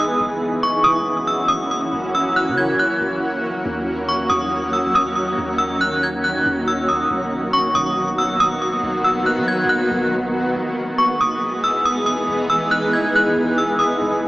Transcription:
0.00 0.17 E1 medium
0.00 3.61 E3 medium
0.00 0.17 G#3 medium
0.00 0.17 B3 medium
0.00 0.16 D#4 medium
0.00 0.17 G#4 medium
0.00 0.18 D#6 medium
0.20 0.82 F#1 loud
0.20 7.07 F#3 medium
0.20 7.07 A#3 medium
0.20 3.62 C#4 medium
0.20 7.07 F#4 medium
0.63 0.84 C#6 medium
0.84 1.89 F#1 loud
0.84 1.25 D#6 medium
1.28 1.48 E6 medium
1.48 1.69 D#6 medium
1.71 1.92 D#6 medium
1.93 2.48 F#1 loud
2.14 2.35 E6 medium
2.36 2.56 F#6 medium
2.47 2.75 C#3 loud
2.57 2.78 G#6 medium
2.74 2.99 F#1 loud
2.79 3.20 F#6 medium
3.01 3.63 F#1 loud
3.65 4.28 D#2 loud
3.65 7.07 D#3 medium
3.65 7.07 C#4 medium
4.09 4.29 C#6 medium
4.30 5.34 D#2 loud
4.30 4.70 D#6 medium
4.73 4.94 E6 medium
4.95 5.14 D#6 medium
5.15 5.36 D#6 medium
5.38 6.42 D#2 loud
5.58 5.79 E6 medium
5.81 6.01 F#6 loud
6.03 6.23 G#6 medium
6.24 6.65 F#6 medium
6.46 7.08 D#2 loud
6.68 6.88 E6 medium
6.89 7.09 D#6 medium
7.11 7.73 B1 loud
7.11 10.53 D#3 medium
7.11 10.53 F#3 medium
7.11 10.53 A#3 medium
7.11 10.53 B3 medium
7.11 10.53 F#4 medium
7.53 7.74 C#6 medium
7.75 8.79 B1 loud
7.75 8.16 D#6 medium
8.18 8.39 E6 medium
8.40 8.61 D#6 medium
8.62 8.82 D#6 medium
8.83 9.39 B1 loud
9.04 9.25 E6 medium
9.26 9.47 F#6 medium
9.37 9.66 F#3 loud
9.48 9.68 G#6 medium
9.64 9.90 B1 loud
9.69 10.10 F#6 medium
9.91 10.53 B1 loud
10.56 11.18 E1 loud
10.56 13.98 E3 medium
10.56 13.98 G#3 medium
10.56 13.98 B3 medium
10.56 13.98 D#4 medium
10.56 13.98 G#4 medium
10.98 11.19 C#6 medium
11.21 12.25 E1 loud
11.21 11.61 D#6 medium
11.64 11.84 E6 medium
11.85 12.05 D#6 medium
12.06 12.27 D#6 medium
12.29 13.32 E1 loud
12.50 12.70 E6 medium
12.71 12.92 F#6 medium
12.93 13.14 G#6 medium
13.16 13.56 F#6 medium
13.36 13.99 E1 loud
13.58 13.79 E6 medium
13.79 14.00 D#6 medium
14.01 14.28 F#1 loud
14.01 14.28 E3 medium
14.01 14.28 F#3 medium
14.01 14.28 A#3 medium
14.01 14.28 C#4 medium
14.01 14.28 F#4 medium

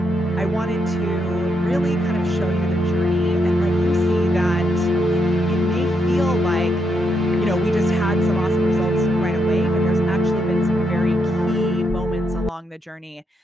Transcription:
0.00 11.90 F2 medium
0.00 11.90 D3 medium
0.00 12.49 F3 medium
0.00 12.49 A3 medium
0.00 12.49 F4 medium
0.00 12.49 A4 medium
11.89 12.49 F1 medium
11.89 12.49 C3 medium

